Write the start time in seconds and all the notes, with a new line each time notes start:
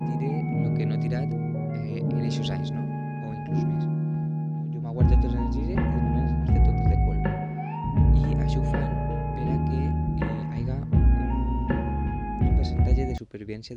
Already playing: C#2 D#3 F3 G#3 A#3 B3 G#5
0.21 F#5
0.51 A#2 D#3 G#3
0.57 A#3 C#4 F4
0.67 F#4
1.30 F4 A#4
1.54 G#4 C#5
1.68 F5
1.90 F4 A#4
2.00 D3 G#3
2.05 A#3 C#4 G#5
2.09 F#4
3.47 D#3 F#3
3.52 A#3 C#4
3.57 F4
4.99 A#1 C#3 G#3 A#3 C4 G#5, kick, closed hi-hat
5.03 F4
5.37 A#5
5.73 C#2 D#3 G#3 A#3 B3 G#5, closed hi-hat
5.78 F4, cross-stick
6.14 closed hi-hat
6.45 A#1 D#3 G#3 F#5, kick, closed hi-hat
6.50 A#3 C#4
6.55 F#4
6.86 G#1, kick, closed hi-hat
7.24 cross-stick, closed hi-hat
7.58 A#5
7.84 B1
7.92 C#3 G#3 G#5
7.96 A#1 D3 A#3 C#4, kick, closed hi-hat
8.01 F#4
8.24 cross-stick
8.59 D5 G#5
8.72 A#4 E5, cross-stick, closed hi-hat
8.95 G#4 D5
9.08 E4 A#4, closed hi-hat
9.30 D4 G#4
9.42 D#2 D#3 F#3
9.46 A#3 C#4, closed hi-hat
9.51 F4
9.84 closed hi-hat
10.06 C2
10.20 cross-stick, closed hi-hat
10.57 A#1
10.92 A#1 G#3 A#3 C4 C#4 G#5, kick, closed hi-hat
10.96 F4
11.30 A#5, shaker
11.67 C#2 G#3 A#3 B3 D#4 G#5, cross-stick, closed hi-hat
11.72 F4
12.05 G#1, closed hi-hat, shaker
12.38 D#2 F#3 A#3 F#5, kick
12.42 C#4 D#4, closed hi-hat
12.47 F3
12.79 C#2, kick, closed hi-hat, shaker